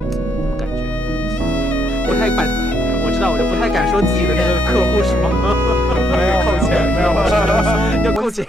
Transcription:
Already playing: sub bass E1, felt piano E2 B2 D#3 E5, analog synth pad D#3 A3 B4
0.02 felt piano B2, cello E3, violin C#5
0.21 cello G#3
0.37 felt piano D#3, cello E3
0.54 cello D#3
0.70 cello B2, felt piano B2, violin D#5
0.89 cello D#3
1.05 cello E3, felt piano D#4
1.22 cello G#3
1.37 sub bass E1, felt piano E2, analog synth pad G#3 E4 B4, cello C#4, marimba E4, violin E5
1.55 marimba G#4
1.71 marimba G#4, violin D#5
1.89 marimba G#4, violin E5
2.05 cello B3, felt piano B3 G#4 B4, marimba E4, violin F#5
2.23 marimba G#4
2.40 marimba B4
2.55 marimba E4
2.71 felt piano B2, cello C#4, violin E5, marimba E5
2.88 marimba G#4
3.04 cello B3, marimba E4
3.37 felt piano B3 G#4 B4, cello G#4, marimba B4
3.53 marimba E4
3.69 marimba E5, violin G#5
4.01 felt piano B1, sub bass B1, analog synth pad F#3 F#4, cello F#4, marimba B4, violin D#5
4.35 cello D#4, marimba D#5
4.51 marimba D#5
4.67 felt piano B3 F#4 B4, marimba B4
4.84 marimba D#5
5.00 violin C#5, marimba F#5
5.16 marimba B4
5.31 felt piano F#2, cello G#4, violin B4, marimba B5
5.49 marimba D#5
5.65 marimba B4
5.96 felt piano B3 F#4 B4, cello F#4, violin D#5, marimba F#5
6.13 marimba B4
6.30 cello D#4, marimba B5
6.61 felt piano A1, sub bass A1, analog synth pad E3 G#3 C#5, cello C#4, marimba A4, violin E5
6.78 marimba C#5
6.92 cello E4, marimba C#5
7.11 marimba C#5
7.25 felt piano E3 G#4 C#5, cello D#4, marimba A4, violin F#5
7.44 marimba C#5
7.59 cello C#4, marimba E5
7.77 marimba A4
7.91 felt piano E2, cello C#4, violin E5, marimba G#5
8.10 marimba C#5

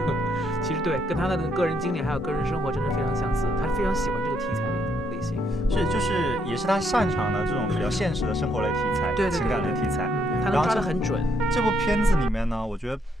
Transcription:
Already playing: trumpet B4
0.06 fingered electric bass A1, tine electric piano G3 B3 C#4 A4
0.44 trumpet A4
0.60 tine electric piano G3 B3 C#4 A4
0.98 muted fingered electric bass stroke
1.12 fingered electric bass C#2, tine electric piano G3 B3 C#4 B4
1.16 trumpet F#4
1.49 fingered electric bass A1, trumpet G4
1.82 tine electric piano G3 B3 C#4 A4
2.03 fingered electric bass B1
2.20 trumpet G4, muted fingered electric bass stroke
2.40 fingered electric bass B1
2.75 fingered electric bass G#1, trumpet B4
2.88 fingered electric bass A1, tine electric piano G3 B3 C#4 F#5
2.93 trumpet G4
3.42 tine electric piano G3 B3 C#4 A4
3.62 fingered electric bass B1, trumpet B4
3.94 fingered electric bass A1, tine electric piano G3 B3 C#4 A4
4.35 trumpet C#5
4.52 fingered electric bass A2
4.65 fingered electric bass A1, tine electric piano G3 B3 C#4 A4
4.88 fingered electric bass B1
5.22 fingered electric bass A1
5.36 fingered electric bass A2, tine electric piano G3 B3 C#4 A4
5.70 fingered electric bass E1, tine electric piano E3 G3 D4 F#4
5.75 trumpet B4
6.39 trumpet F#4
6.47 trumpet G4
6.80 trumpet F#4, muted fingered electric bass stroke
6.97 fingered electric bass F#1, tine electric piano E3 G3 D4 F#4
7.16 fingered electric bass G1
7.49 tine electric piano E3 G3 D4 F#4
7.70 fingered electric bass A1
7.86 fingered electric bass B1
8.20 fingered electric bass D2, tine electric piano D3 A3 B3 F#4
8.58 trumpet B4
8.92 fingered electric bass D2
9.29 trumpet G4
9.60 tine electric piano D3 A3 B3 C#4, muted fingered electric bass stroke
9.64 trumpet F#4
9.79 fingered electric bass C#2, tine electric piano D3 A3 B3 F#4
10.18 muted fingered electric bass stroke
10.30 fingered electric bass B1, tine electric piano D3 A3 B3 F#4
11.01 fingered electric bass A#1, tine electric piano D3 A#3 C4 A5
11.41 trumpet A#4
12.13 trumpet G4

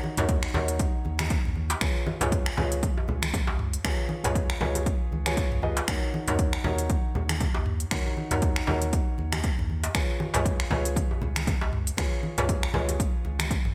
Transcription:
Already playing: felt piano D#4 F#4 A#4 C#5
0.04 high conga
0.17 sub bass D#2, felt piano D#4 F#4 A#4 C#5, closed hi-hat, mid tom, djembe slap, low conga
0.29 kick, closed hi-hat, muted conga, djembe tone
0.43 finger snap
0.54 sub bass D#2, felt piano D#4 F#4 A#4 C#5, djembe slap, high conga, low conga
0.68 closed hi-hat, muted conga
0.79 kick, closed hi-hat, djembe tone
1.05 sub bass D#2, muted conga, high conga
1.19 finger snap, closed hi-hat, djembe tone, high conga
1.30 kick, closed hi-hat
1.45 sub bass D#2, mid tom, muted conga
1.55 high conga
1.70 closed hi-hat, djembe slap, djembe tone
1.81 sub bass C#2, felt piano F4 G#4 B4 C#5, finger snap, kick, closed hi-hat, muted conga, high conga
2.06 high conga, djembe tone
2.21 sub bass C#2, felt piano F4 G#4 B4 C#5, closed hi-hat, mid tom, djembe slap, low conga
2.32 kick, closed hi-hat, muted conga
2.46 finger snap
2.57 sub bass C#2, felt piano F4 G#4 B4 C#5, djembe slap, high conga, djembe tone, low conga
2.72 closed hi-hat, muted conga
2.83 kick, closed hi-hat, high conga
2.97 djembe tone
3.08 sub bass C#2, muted conga, low conga
3.22 finger snap, closed hi-hat, high conga
3.33 kick, closed hi-hat, high conga, low conga
3.47 sub bass C#2, djembe slap, muted conga, djembe tone
3.59 mid tom
3.73 closed hi-hat
3.85 sub bass C#2, felt piano F4 G#4 B4 C#5, finger snap, kick, closed hi-hat, muted conga, djembe tone, high conga
4.09 high conga
4.24 sub bass C#2, felt piano F4 G#4 B4 C#5, closed hi-hat, mid tom, djembe slap, low conga
4.35 kick, closed hi-hat, djembe tone
4.50 finger snap
4.61 sub bass C#2, felt piano F4 G#4 B4 C#5, djembe slap, high conga, low conga
4.75 closed hi-hat, muted conga, djembe tone
4.86 kick, closed hi-hat
5.12 sub bass C#2, muted conga, high conga
5.26 felt piano F4 G#4 B4 C#5, finger snap, closed hi-hat, djembe tone, high conga
5.37 kick, closed hi-hat
5.51 sub bass C#2, mid tom, muted conga
5.62 felt piano F4 G#4 B4 D#5, high conga, djembe tone
5.77 closed hi-hat, djembe slap
5.88 sub bass D#2, felt piano D#4 F#4 A#4 C#5, finger snap, kick, closed hi-hat, muted conga, high conga
6.14 high conga
6.27 sub bass D#2, felt piano D#4 F#4 A#4 C#5, closed hi-hat, mid tom, djembe slap, djembe tone, low conga
6.39 kick, closed hi-hat
6.53 finger snap
6.64 sub bass D#2, felt piano D#4 F#4 A#4 C#5, djembe slap, high conga, djembe tone, low conga
6.78 closed hi-hat, muted conga
6.89 kick, closed hi-hat, high conga
7.15 sub bass D#2, muted conga, djembe tone, low conga
7.29 finger snap, closed hi-hat, high conga
7.41 kick, closed hi-hat, high conga, low conga
7.54 sub bass D#2, muted conga, djembe slap, djembe tone
7.66 mid tom
7.80 closed hi-hat
7.91 sub bass D#2, felt piano D#4 F#4 A#4 C#5, finger snap, kick, closed hi-hat, muted conga, high conga
8.06 djembe tone
8.17 high conga
8.31 sub bass D#2, felt piano D#4 F#4 A#4 C#5, closed hi-hat, mid tom, djembe slap, low conga
8.42 kick, closed hi-hat, muted conga, djembe tone
8.56 finger snap
8.67 sub bass D#2, felt piano D#4 F#4 A#4 C#5, djembe slap, high conga, low conga
8.82 closed hi-hat, muted conga
8.93 kick, closed hi-hat, djembe tone
9.18 sub bass D#2, muted conga, high conga
9.32 finger snap, closed hi-hat, high conga, djembe tone
9.44 kick, closed hi-hat
9.58 sub bass D#2, mid tom, muted conga
9.70 high conga
9.84 closed hi-hat, djembe slap, djembe tone
9.95 sub bass C#2, felt piano F4 G#4 B4 C#5, finger snap, kick, closed hi-hat, muted conga, high conga
10.20 djembe tone, high conga
10.34 sub bass C#2, felt piano F4 G#4 B4 C#5, closed hi-hat, mid tom, djembe slap, low conga
10.45 kick, closed hi-hat, muted conga
10.60 finger snap
10.70 sub bass C#2, felt piano F4 G#4 B4 C#5, djembe slap, high conga, djembe tone, low conga
10.85 closed hi-hat, muted conga
10.96 kick, closed hi-hat, high conga
11.11 djembe tone
11.22 sub bass C#2, muted conga, low conga
11.36 finger snap, closed hi-hat, high conga
11.47 kick, closed hi-hat, high conga, low conga
11.61 sub bass C#2, djembe slap, muted conga, djembe tone
11.73 mid tom
11.87 closed hi-hat
11.97 sub bass C#2, felt piano F4 G#4 B4 C#5, finger snap, kick, closed hi-hat, muted conga, djembe tone, high conga
12.23 high conga
12.38 sub bass C#2, felt piano F4 G#4 B4 C#5, closed hi-hat, mid tom, djembe slap, low conga
12.49 kick, closed hi-hat, muted conga, djembe tone
12.63 finger snap
12.74 sub bass C#2, felt piano F4 G#4 B4 C#5, djembe slap, high conga, low conga
12.89 closed hi-hat, muted conga, djembe tone
13.00 kick, closed hi-hat
13.25 sub bass C#2, muted conga, high conga
13.39 finger snap, closed hi-hat, djembe tone, high conga
13.51 kick, closed hi-hat
13.65 sub bass G#1, mid tom, muted conga

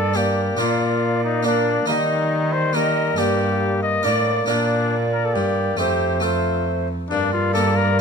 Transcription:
Already playing: harpsichord G2 A#3 D4, cello G2, cornet A4, recorder D5
0.14 harpsichord A#3 D4, bassoon A#3, cornet G4, recorder D5
0.57 harpsichord A#2 A#3 D4, cello A#2, bassoon A#3, cornet F4, recorder D5
1.25 cornet D#4
1.43 harpsichord A#3 D4, bassoon A#3, recorder D5
1.47 cornet D4
1.86 cello D#3, harpsichord D#3 A#3 D#4, bassoon G3, cornet D#4, recorder F5
1.92 recorder D#5
2.53 cornet C5
2.73 bassoon G3, harpsichord A#3 D#4, cornet A#4, recorder D#5
3.16 cello G2, harpsichord G2 A#3 D4, bassoon A#3, cornet G4, recorder D5
3.83 cornet D#5
4.03 harpsichord A2 D4 A#4, cello A2, bassoon A#3, cornet D5, recorder D5
4.46 cello A#2, harpsichord A#2 A#3 D4, bassoon A#3, cornet D4, recorder D5
5.13 cornet A#4
5.25 cornet A4
5.34 cello G2, harpsichord G2, cornet G4
5.77 harpsichord F2 A3 C4, cello F2, bassoon A3, cornet G4, recorder C5
6.20 harpsichord A3 C4, bassoon A3, cornet F4, recorder C5
7.10 cello G2, harpsichord G2, bassoon A#3, cornet D4, recorder D5
7.33 cornet F4
7.54 harpsichord A#3 D4, cornet A4
7.77 cornet A#4

